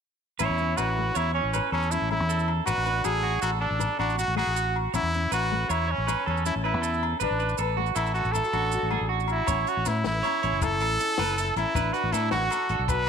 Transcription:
0.39 fingered electric bass A1, nylon-string guitar A2 C#4, trumpet E4, clean electric guitar C#5, low agogo, maracas
0.50 fingered electric bass E2
0.58 nylon-string guitar C#4, maracas
0.77 fingered electric bass A1, nylon-string guitar E4, trumpet F#4, clean electric guitar B4, low agogo, maracas
0.98 nylon-string guitar A3
1.15 fingered electric bass E2, trumpet E4, clean electric guitar C#5, low agogo, maracas
1.34 trumpet C#4, clean electric guitar C#5
1.44 fingered electric bass A1
1.53 nylon-string guitar A2 C#5, clean electric guitar B4, low agogo, maracas
1.72 fingered electric bass E2, trumpet C#4, clean electric guitar A4, muted nylon-string guitar stroke, low agogo
1.83 maracas
1.91 nylon-string guitar C#4, trumpet E4, maracas
2.02 fingered electric bass A1
2.11 nylon-string guitar A3, trumpet E4, low agogo
2.20 fingered electric bass E2
2.29 clean electric guitar A4, maracas
2.39 maracas
2.48 low agogo
2.66 fingered electric bass A1, nylon-string guitar A2 D4, trumpet F#4, clean electric guitar B4, low agogo, maracas
2.78 fingered electric bass A1
2.86 nylon-string guitar D4, clean electric guitar B4, maracas
3.04 fingered electric bass A1, nylon-string guitar F#4, trumpet G#4, clean electric guitar A4, low agogo, maracas
3.22 clean electric guitar F#4, muted nylon-string guitar stroke
3.42 fingered electric bass A1, trumpet F#4, clean electric guitar A4, low agogo, maracas
3.61 trumpet D4, clean electric guitar A4
3.71 fingered electric bass A1
3.79 nylon-string guitar A2, muted nylon-string guitar stroke, low agogo, maracas
3.99 fingered electric bass A1, nylon-string guitar D4, trumpet D4, clean electric guitar F#4, low agogo
4.10 maracas
4.18 trumpet F#4, muted nylon-string guitar stroke, maracas
4.28 fingered electric bass A1
4.35 nylon-string guitar A3, trumpet F#4, clean electric guitar G#4, low agogo
4.47 fingered electric bass A1
4.56 clean electric guitar F#4, maracas
4.76 low agogo
4.94 fingered electric bass A1, nylon-string guitar A2 C#4, trumpet E4, muted clean electric guitar stroke, low agogo, maracas
5.03 fingered electric bass E2
5.14 nylon-string guitar C#4, maracas
5.32 fingered electric bass A1, trumpet F#4, clean electric guitar B4, low agogo, maracas
5.52 nylon-string guitar A3
5.69 fingered electric bass E2, trumpet E4, clean electric guitar C#5, low agogo, maracas
5.88 trumpet C#4, clean electric guitar C#5
5.98 fingered electric bass A1
6.07 nylon-string guitar A2 C#5, clean electric guitar B4, low agogo, maracas
6.26 fingered electric bass E2, nylon-string guitar C#4, trumpet C#4, clean electric guitar A4, low agogo
6.37 maracas
6.46 nylon-string guitar C#4, trumpet E4, maracas
6.56 fingered electric bass A1
6.64 trumpet E4, clean electric guitar B4, low agogo
6.74 fingered electric bass E2
6.82 clean electric guitar A4, maracas
6.94 maracas
7.03 low agogo
7.20 fingered electric bass A1, nylon-string guitar A2 B4, trumpet D4, clean electric guitar B4, low agogo, maracas
7.31 fingered electric bass A1
7.40 nylon-string guitar D4, clean electric guitar B4, maracas
7.49 maracas
7.58 fingered electric bass A1, clean electric guitar A4, nylon-string guitar B4, low agogo, maracas
7.77 nylon-string guitar A3, clean electric guitar F#4
7.86 maracas
7.95 fingered electric bass A1, trumpet E4, clean electric guitar A4, low agogo, maracas
8.07 maracas
8.14 trumpet F#4, clean electric guitar A4, maracas
8.25 fingered electric bass A1, maracas
8.32 nylon-string guitar A2 E4, trumpet A4, low agogo, maracas
8.44 nylon-string guitar F#4, maracas
8.53 fingered electric bass A1, nylon-string guitar D4, clean electric guitar F#4, low agogo, maracas
8.72 nylon-string guitar F#4, maracas
8.83 fingered electric bass A1
8.91 nylon-string guitar A3, clean electric guitar G#4, low agogo
9.01 fingered electric bass A1
9.09 clean electric guitar F#4
9.20 maracas
9.28 trumpet E4, low agogo, maracas
9.47 fingered electric bass A1, nylon-string guitar C#4, clean electric guitar C#5, muted nylon-string guitar stroke, kick, closed hi-hat, low agogo, maracas
9.67 trumpet F#4, closed hi-hat, maracas
9.77 fingered electric bass A1
9.86 fingered electric bass A2, nylon-string guitar C#4, trumpet E4, snare, closed hi-hat, low agogo, maracas
10.04 fingered electric bass A1, nylon-string guitar A3, trumpet E4, snare, closed hi-hat
10.23 nylon-string guitar C#4, clean electric guitar C#5, closed hi-hat, low agogo
10.43 fingered electric bass A1, nylon-string guitar C#4, clean electric guitar C#5, closed hi-hat
10.53 fingered electric bass F#1
10.61 nylon-string guitar A2 E4, trumpet A4, muted clean electric guitar stroke, kick, closed hi-hat, low agogo, maracas
10.80 fingered electric bass A1, clean electric guitar A4, closed hi-hat, low agogo, maracas
10.99 nylon-string guitar C#4, closed hi-hat, maracas
11.18 fingered electric bass F#1, nylon-string guitar A3, clean electric guitar B4, snare, closed hi-hat, low agogo
11.38 nylon-string guitar E4, clean electric guitar A4, closed hi-hat, maracas
11.56 fingered electric bass A1, nylon-string guitar C#4, trumpet E4, closed hi-hat, low agogo
11.75 fingered electric bass A1, nylon-string guitar A2 D4, clean electric guitar B4, kick, closed hi-hat, low agogo, maracas
11.93 trumpet F#4, clean electric guitar B4, closed hi-hat, maracas
12.04 fingered electric bass A1
12.12 fingered electric bass A2, nylon-string guitar D4, trumpet E4, clean electric guitar A4, snare, closed hi-hat, low agogo, maracas
12.31 fingered electric bass A1, nylon-string guitar A3, trumpet F#4, clean electric guitar F#4, snare, closed hi-hat
12.50 nylon-string guitar D4, clean electric guitar A4, closed hi-hat, low agogo, maracas
12.69 fingered electric bass A1, nylon-string guitar D4, clean electric guitar A4, closed hi-hat
12.79 fingered electric bass B1
12.88 nylon-string guitar A2 F#4, trumpet B4, kick, closed hi-hat, low agogo, maracas

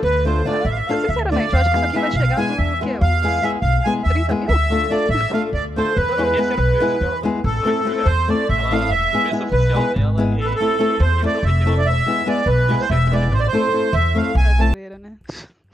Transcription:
0.03 upright bass D2, accordion B4
0.25 nylon-string guitar A3 D4 F4 A4, accordion C5
0.45 nylon-string guitar A3 D4 F4 A4, accordion D5
0.65 upright bass A1, accordion E5
0.71 accordion F5
0.75 accordion E5
0.87 nylon-string guitar A3 D4 F4 A4, accordion F5
1.09 upright bass D2, accordion E5
1.32 nylon-string guitar A3 D4 F4 A4, accordion D5
1.53 upright bass E2, accordion F5
1.74 nylon-string guitar G#3 B3 E4 G#4
1.94 nylon-string guitar G#3 B3 E4 G#4, accordion E5
2.14 upright bass B1, accordion F5
2.37 nylon-string guitar G#3 B3 E4 G#4, accordion G#5
2.58 upright bass E2, accordion E5
2.81 nylon-string guitar G#3 B3 E4 G#4
3.01 upright bass E2, accordion F5
3.22 nylon-string guitar G#3 B3 E4 G#4
3.42 nylon-string guitar G#3 B3 E4 G#4, accordion E5
3.62 upright bass B1, accordion F5
3.84 nylon-string guitar G#3 B3 E4 G#4, accordion G#5
4.03 upright bass E2, accordion E5
4.29 nylon-string guitar G#3 B3 E4 G#4
4.48 upright bass D2, accordion E5
4.70 nylon-string guitar A3 D4 F4 A4
4.90 nylon-string guitar A3 D4 F4 A4, accordion D5
5.09 upright bass A1, accordion E5
5.33 nylon-string guitar A3 D4 F4 A4, accordion F5
5.53 upright bass D2, accordion D5
5.76 nylon-string guitar A3 D4 F4 A4, accordion C5
5.96 upright bass E2, accordion B4
6.18 nylon-string guitar G#3 B3 E4 G#4
6.37 nylon-string guitar G#3 B3 E4 G#4
6.58 upright bass B1
6.80 nylon-string guitar G#3 B3 E4 G#4
7.01 upright bass E2
7.23 nylon-string guitar G#3 B3 E4 G#4
7.44 upright bass A1, accordion A4
7.65 nylon-string guitar A3 C4 E4 A4
7.85 nylon-string guitar A3 C4 E4 A4
8.05 upright bass E2, accordion C5
8.28 nylon-string guitar A3 C4 E4 A4, accordion D5
8.49 upright bass A1, accordion E5
8.71 nylon-string guitar A3 C4 E4 A4, accordion F5
8.90 upright bass E1, accordion E5
9.13 nylon-string guitar G#3 B3 E4 G#4
9.31 nylon-string guitar G#3 B3 E4 G#4
9.52 upright bass B1, accordion B4
9.75 nylon-string guitar G#3 B3 E4 G#4
9.96 upright bass G#1
10.18 nylon-string guitar G#3 B3 E4 G#4
10.39 upright bass A1, accordion A4
10.46 accordion B4
10.55 accordion A4
10.60 nylon-string guitar A3 C4 E4 A4
10.79 nylon-string guitar A3 C4 E4 A4
11.00 upright bass E2, accordion C5
11.22 nylon-string guitar A3 C4 E4 A4, accordion D5
11.43 upright bass F1, accordion E5
11.65 nylon-string guitar A3 C4 E4 A4
11.77 accordion D5
11.86 upright bass E1, accordion E5
12.06 nylon-string guitar G#3 B3 E4 G#4
12.26 nylon-string guitar G#3 B3 E4 G#4, accordion D5
12.46 upright bass B1, accordion B4
12.69 nylon-string guitar G#3 B3 E4 G#4
12.81 accordion C5
12.90 upright bass E1, accordion E5
13.12 nylon-string guitar G#3 B3 E4 G#4, accordion D5
13.33 upright bass A1, accordion C5
13.40 accordion D5
13.48 accordion C5
13.53 nylon-string guitar A3 C4 E4 A4
13.72 nylon-string guitar A3 C4 E4 A4
13.93 upright bass E2, accordion E5
14.15 nylon-string guitar A3 C4 E4 A4, accordion F5
14.35 upright bass B1, accordion G#5
14.59 nylon-string guitar A3 C4 E4 A4, accordion A5

